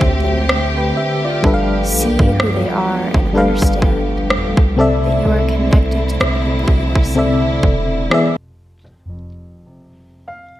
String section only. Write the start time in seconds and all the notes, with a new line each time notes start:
Already playing: D3 A3 C4 G4
1.44 F3 A3 B3
4.77 D3 C4 E4
8.11 G#3 B3